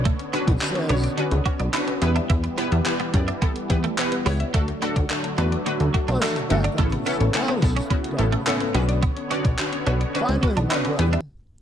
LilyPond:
<<
  \new Staff \with { instrumentName = "Synth pluck" } { \time 4/4 \key b \minor \tempo 4 = 107 <cis' d' fis' b'>8 <cis' d' fis' b'>16 r16 <cis' d' fis' b'>16 r16 <cis' d' fis' cis''>16 r16 <cis' d' fis' b'>16 r16 <cis' d' fis' cis''>16 r16 <cis' d' fis' b'>16 r16 <b e' g' b'>8~ | <b e' g' b'>8 <b e' g' b'>16 r16 <b e' g' b'>16 r16 <b e' g' d''>16 r16 <b e' g' a'>16 r16 <b e' g' b'>16 r16 <b e' g' b'>16 r16 <b e' g' cis''>16 r16 | <a d' fis' a'>16 r16 <a d' fis' a'>16 r16 <a d' fis' a'>16 r16 <a d' fis' b'>16 r16 <a d' fis' b'>16 r16 <a d' fis' a'>16 r16 <a d' fis' a'>16 r16 <a d' fis' a'>16 r16 | <b cis' e' a'>16 r16 <b cis' e' a'>16 r16 <b cis' e' a'>16 r16 <b cis' e' a'>16 r16 <b cis' e' fis'>16 r16 <b cis' e' a'>16 r16 <b cis' e' a'>16 r16 <cis' d' fis' b'>8~ |
<cis' d' fis' b'>8 <cis' d' fis' d''>16 r16 <cis' d' fis' b'>16 r16 <cis' d' fis' b'>16 r16 <cis' d' fis' b'>16 r16 <cis' d' fis' b'>16 r16 <cis' d' fis' b'>16 r16 <b e' g' b'>8 | }
  \new Staff \with { instrumentName = "Synth arpeggio sound" } { \time 4/4 \key b \minor d16 cis'16 b'16 d''16 d16 cis'16 b'16 d''16 d16 r16 b'16 r8 cis'16 r16 e''16 | e16 b16 g'16 e''16 e16 b16 g'16 e''16 e16 r16 g'16 r8 b16 r16 e''16 | d16 a16 fis'16 d''16 d16 a16 fis'16 d''16 d16 r16 fis'16 r8 a16 r16 d''16 | cis16 b16 a'16 cis''16 cis16 b16 a'16 cis''16 cis16 r16 a'16 r8 b16 r16 d''16 |
d16 cis'16 b'16 d''16 d16 cis'16 b'16 d''16 d16 r16 b'16 r8 cis'16 r16 e''16 | }
  \new Staff \with { instrumentName = "Clean electric guitar" } { \time 4/4 \key b \minor a16 r16 b16 r8. d'16 r8. fis'16 d'16 e'16 r8 d'16 | e'16 r16 b16 r8 b16 r16 d'16 b16 r8 a16 r8 b16 r16 | a16 r16 b16 r8. d'16 r8. fis'16 d'16 e'16 r8 d'16 | a16 r16 b16 r8 b16 r16 cis'16 b16 r8 a16 r8 b16 r16 |
b16 r16 cis'16 r8. d'16 r8. fis'16 d'16 e'16 r8 d'16 | }
  \new Staff \with { instrumentName = "Supersaw synth" } { \clef bass \time 4/4 \key b \minor <d b cis''>2.~ <d b cis''>8 <e g>8~ | <e g>1 | <d fis a>1 | <cis b>2.~ <cis b>8 <d cis''>8~ |
<d cis''>2.~ <d cis''>8 <e g>8 | }
  \new Staff \with { instrumentName = "Analog synth bass" } { \clef bass \time 4/4 \key b \minor b,,8 r16 b,,16 r8 b,,8 r16 cis,16 r16 b,,16 r8 e,8 | e,8 r16 e,16 r8 fis,8 r8 e,8 r8 cis,8 | d,8 r16 d,16 r8 e,8 r16 d,16 r16 b,,16 r8 g,,8 | a,,8 r16 a,,16 r8 b,,8 r8 a,,8 r8 b,,8~ |
b,,8 r16 b,,16 r8 b,,8 r16 cis,16 r16 b,,16 r8 e,8 | }
  \new DrumStaff \with { instrumentName = "Drums" } \drummode { \time 4/4 <hh bd>16 hh16 hh16 <hh bd>16 <hc hh>16 hh16 hh16 hh16 hh16 hh16 <hh bd>16 hh16 <hc hh>16 hh16 hh16 hh16 | <hh bd>16 hh16 hh16 hh16 <hc hh>16 hh16 <hh bd>16 hh16 <hh bd>16 hh16 <hh bd>16 hh16 <hc hh>16 hh16 hho16 hh16 | <hh bd>16 hh16 hh16 <hh bd>16 <hc hh>16 hh16 hh16 hh16 hh16 hh16 <hh bd>16 hh16 <hc hh>16 hh16 hh16 hh16 | <hh bd>16 hh16 hh16 hh16 <hc hh>16 hh16 <hh bd>16 hh16 <hh bd>16 hh16 hh16 hh16 <hc hh>16 hh16 hh16 hh16 |
<hh bd>16 hh16 hh16 <hh bd>16 <hc hh>16 hh16 hh16 hh16 hh16 hh16 <hh bd>16 hh16 <hc hh>16 hh16 hh16 hh16 | }
>>